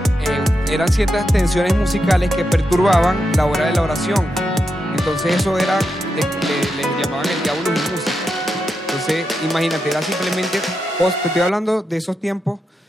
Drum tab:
HH |x-x-x-x-x-x-xx--|x-x-x-x-x-x-xx--|x-x-x-x-x-x-xx--|x-x-x-x-x-x-xx--|
SD |----------------|----------------|----------------|o--o--o-o-----o-|
BD |o---o---o---o---|o---o---o---o---|o---o---o---o---|o---o---o---o---|

HH |x-x-x-x-x-x-xx--|x-x-x-x-x-x-xx--|x-x-x-x---------|
SD |o-----o-o--o--o-|o-o-o-o-o-o-o-o-|oooooooo--------|
BD |o---o---o---o---|o---o---o---o---|o---o-----------|